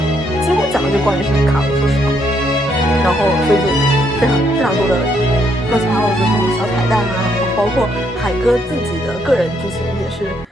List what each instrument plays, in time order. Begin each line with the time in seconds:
Already playing: double bass section D#2, cello section D#3, viola section G#4
0.00 violin section G#4 C5 E5
0.22 double bass section D#2, cello section D#3, viola section F#4, violin section G#4 C5 D#5
0.35 violin section G#5
0.49 violin section G#4 C5
0.60 violin section F#5
0.72 double bass section C#2, cello section C#3, viola section E4, violin section G#4 C#5 E5
0.97 violin section G#4 C#5 F#5
1.22 double bass section C#2, cello section C#3, viola section G#4, violin section G#4 C#5 E5
1.34 violin section D#5
1.47 violin section G#4 C#5
1.60 violin section E5
1.70 double bass section C#2, cello section C#3, violin section G#4 C#5
1.95 violin section G#4 C#5 D#5
2.20 double bass section C#2, cello section C#3, violin section G#4 C#5 E5, viola section C#5
2.45 violin section G#4 C#5
2.69 double bass section D#2, cello section D#3, violin section F#4 B4 F#5, viola section B4
2.82 violin section G#5
2.95 violin section F#4 B4
3.07 violin section A5
3.19 double bass section D#2, cello section D#3, violin section F#4 B4 G#5
3.43 violin section F#4 B4 F#5
3.67 double bass section C#2, cello section C#3, violin section E4 A4 B5, viola section A4
3.91 violin section E4 A4 A5
4.16 double bass section C#2, cello section C#3, viola section E4, violin section E4 A4 G#5
4.29 violin section F#5
4.43 violin section E4 A4
4.54 violin section E5
4.66 double bass section B1, cello section B2, violin section D#4 G#4 D#5, viola section G#4
4.78 violin section E5
4.92 violin section D#4 G#4
5.03 violin section F#5
5.14 double bass section B1, cello section B2, violin section D#4 G#4 E5
5.39 violin section D#4 G#4 D#5
5.65 double bass section A1, cello section A2, violin section C#4 F#4 F#5, viola section A4
5.89 violin section C#4 F#4 G#5
6.14 double bass section A1, cello section A2, violin section C#4 F#4 A5, viola section F#4
6.27 violin section B5
6.40 violin section C#4 F#4
6.52 violin section C#6
6.63 double bass section A#1, cello section A#2, violin section E4 F#4 C#5, viola section A#4
6.76 violin section D#5
6.91 violin section E4 F#4
7.02 violin section E5
7.14 double bass section A#1, cello section A#2, violin section E4 F#4 D#5, viola section C#5
7.39 violin section E4 F#4 C#5
7.64 double bass section B1, cello section B2, violin section E4 G#4 F#5, viola section B4
7.89 violin section E4 G#4 E5
8.15 double bass section B1, cello section B2, viola section F#4, violin section F#4 B4 D#5
8.27 violin section C#5
8.42 violin section F#4 B4
8.54 violin section D#5
8.67 double bass section E1, cello section E2, viola section G#4, violin section G#4 B4 D#5
8.95 violin section G#4 B4
9.20 double bass section E1, cello section E2, viola section G#4, violin section G#4 B4 E5
9.33 viola section A4
9.46 violin section G#4 B4
9.60 viola section B4
9.71 double bass section E1, cello section E2, violin section G#4 B4, viola section A4
9.97 violin section G#4 B4, viola section G#4
10.23 double bass section E1, cello section E2, violin section G#4 B4, viola section C#5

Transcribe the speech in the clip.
几乎讲的就关于是卡维，说实话，然后所以就非常非常多的乱七八糟的那种小彩蛋啊，然后包括海哥自己的个人剧情也是